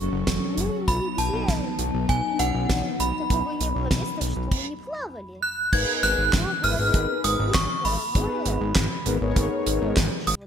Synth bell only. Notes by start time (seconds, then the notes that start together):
Already playing: C#6
0.88 B5
1.18 A5
2.09 G#5
2.39 F#5
3.00 B5
5.42 F#6
5.73 G#6
6.03 F#6
6.64 F6
7.24 D#6
7.54 C#6
7.85 B5
10.27 D#6